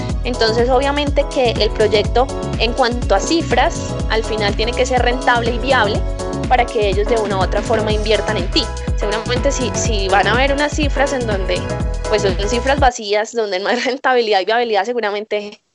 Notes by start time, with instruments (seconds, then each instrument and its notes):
Already playing: string machine D#5
0.09 fm bass E1, string machine C#4 C#5, kick, closed hi-hat, shaker
0.24 shaker
0.34 grand piano E3 D#4 E4 G#4 B4, open hi-hat, shaker
0.48 fm bass B1, closed hi-hat, shaker
0.58 kick, snare, closed hi-hat, shaker
0.72 grand piano E3 D#4 E4 G#4 B4, shaker
0.82 open hi-hat, shaker
0.96 closed hi-hat, shaker
1.07 kick, closed hi-hat, shaker
1.21 grand piano E3 D#4 E4 G#4 B4, shaker
1.31 open hi-hat, shaker
1.45 fm bass B1, closed hi-hat, shaker
1.56 grand piano F#3 E4 F#4 A4 B4, kick, snare, closed hi-hat, shaker
1.70 shaker
1.80 fm bass F#1, open hi-hat, shaker
1.94 fm bass F#1, grand piano F#3 E4 F#4 A4 E5, closed hi-hat, shaker
2.04 fm bass F#1, kick, closed hi-hat, shaker
2.19 shaker
2.29 grand piano F#3 E4 F#4 A4 C#5, open hi-hat, shaker
2.43 fm bass C#2, closed hi-hat, shaker
2.53 kick, snare, closed hi-hat, shaker
2.67 grand piano E4 F#4 A4 C#5, shaker
2.78 open hi-hat, shaker
2.91 kick, closed hi-hat, shaker
3.02 kick, closed hi-hat, shaker
3.16 grand piano B2 D#4 A4 B4 C#5, shaker
3.26 open hi-hat, shaker
3.40 fm bass B1, closed hi-hat, shaker
3.51 grand piano B2 D#4 A4 B4 C#5, kick, snare, closed hi-hat, shaker
3.65 shaker
3.75 fm bass F#1, open hi-hat, shaker
3.89 fm bass B1, grand piano E3 D#4 E4 G#4 D#5, closed hi-hat, shaker
4.00 fm bass E1, kick, closed hi-hat, shaker
4.14 shaker
4.24 grand piano E3 D#4 E4 G#4 B4, open hi-hat, shaker
4.38 fm bass B1, closed hi-hat, shaker
4.48 kick, snare, closed hi-hat, shaker
4.62 grand piano E3 D#4 E4 G#4 B4, shaker
4.73 open hi-hat, shaker
4.87 closed hi-hat, shaker
4.97 kick, closed hi-hat, shaker
5.11 grand piano E3 D#4 E4 G#4 B4, shaker
5.21 open hi-hat, shaker
5.35 fm bass B1, closed hi-hat, shaker
5.46 grand piano F#3 E4 F#4 A4 B4, kick, snare, closed hi-hat, shaker
5.61 shaker
5.70 fm bass F#1, open hi-hat, shaker
5.84 fm bass F#1, grand piano F#3 E4 F#4 A4 E5, closed hi-hat, shaker
5.95 fm bass F#1, kick, closed hi-hat, shaker
6.09 shaker
6.19 grand piano F#3 E4 F#4 A4 C#5, open hi-hat, shaker
6.33 fm bass C#2, closed hi-hat, shaker
6.43 kick, snare, closed hi-hat, shaker
6.57 grand piano E4 F#4 A4 C#5, shaker
6.68 open hi-hat, shaker
6.82 kick, closed hi-hat, shaker
6.92 kick, snare, closed hi-hat, shaker
7.06 grand piano B2 D#4 A4 B4 C#5, snare, shaker
7.17 open hi-hat, shaker
7.25 snare
7.30 fm bass B1, closed hi-hat, shaker
7.41 grand piano B2 D#4 A4 B4 C#5, kick, snare, closed hi-hat, shaker
7.56 snare, shaker
7.65 fm bass F#1, open hi-hat, shaker
7.74 snare
7.79 fm bass A1, grand piano E3 D#4 E4 G#4 D#5, closed hi-hat, shaker
7.90 fm bass E1, string machine B4 G#5, kick, crash, shaker
8.04 closed hi-hat, shaker
8.14 grand piano E3 D#4 E4 G#4 B4, open hi-hat, shaker
8.28 fm bass B1, closed hi-hat, shaker
8.39 kick, snare, shaker
8.52 grand piano E3 D#4 E4 G#4 B4, closed hi-hat, shaker
8.63 open hi-hat, shaker
8.77 closed hi-hat, shaker
8.87 kick, shaker
9.01 grand piano E3 D#4 E4 G#4 B4, shaker
9.12 open hi-hat, shaker
9.26 fm bass B1, closed hi-hat, shaker
9.36 grand piano F#3 E4 F#4 A4 B4, kick, snare, shaker
9.51 shaker
9.61 fm bass F#1, open hi-hat, shaker
9.74 fm bass F#1, grand piano F#3 E4 F#4 A4 E5, closed hi-hat, shaker
9.85 fm bass F#1, kick, shaker
9.99 closed hi-hat, shaker
10.09 grand piano F#3 E4 F#4 A4 C#5, open hi-hat, shaker
10.23 fm bass C#2, closed hi-hat, shaker
10.34 kick, snare, shaker
10.48 grand piano E4 F#4 A4 C#5, closed hi-hat, shaker
10.58 open hi-hat, shaker
10.72 kick, closed hi-hat, shaker
10.82 kick, shaker
10.96 grand piano B2 D#4 A4 B4 C#5, shaker
11.07 open hi-hat, shaker
11.21 fm bass B1, closed hi-hat, shaker
11.31 grand piano B2 D#4 A4 B4 C#5, kick, snare, shaker
11.46 shaker
11.56 fm bass F#1, open hi-hat, shaker
11.69 fm bass B1, grand piano E3 D#4 E4 G#4 D#5, closed hi-hat, shaker
11.80 fm bass E1, kick, shaker
11.94 closed hi-hat, shaker
12.04 grand piano E3 D#4 E4 G#4 B4, open hi-hat, shaker
12.18 fm bass B1, closed hi-hat, shaker
12.29 kick, snare, shaker
12.43 grand piano E3 D#4 E4 G#4 B4, closed hi-hat, shaker
12.53 open hi-hat, shaker
12.67 closed hi-hat, shaker
12.78 kick, shaker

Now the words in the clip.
Entonces, obviamente que el proyecto en cuanto a cifras, al final tiene que ser rentable y viable para que ellos de una u otra forma inviertan en ti. Seguramente si, si van a ver unas cifras en donde pues son cifras vacías, donde no hay rentabilidad y viabilidad, seguramente